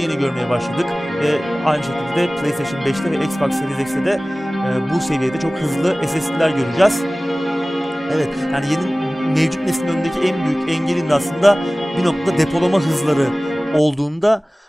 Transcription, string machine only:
X:1
M:4/4
L:1/8
Q:1/4=87
K:Dblyd
V:1 name="String machine"
[B,DF]8 | [G,CG]8 | [B,DF]8 | [A,CG]8 |
[B,DF]8 |]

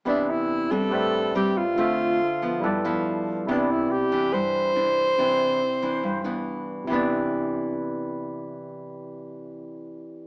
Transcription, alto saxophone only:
X:1
M:4/4
L:1/8
Q:1/4=140
K:C
V:1 name="Alto saxophone"
D E2 A3 G F- | F4- F z3 | D E G2 c4- | c6 z2 |
z8 | z8 |]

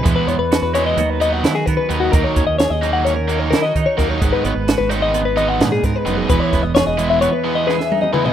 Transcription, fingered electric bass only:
X:1
M:9/8
L:1/16
Q:3/8=87
K:Elyd
V:1 name="Fingered electric bass" clef=bass
E,, z E,, E,,2 E,,3 D,,4 D,2 D, z D,,2 | D,, z D,, D,,2 D,,6- D,, D,2 D, z D,,2 | G,,, z G,,, G,,,2 G,,,6- G,,, G,,2 G,, z =F,,,2 | E,,, z E,,, E,,,2 E,,,4 z8 z |]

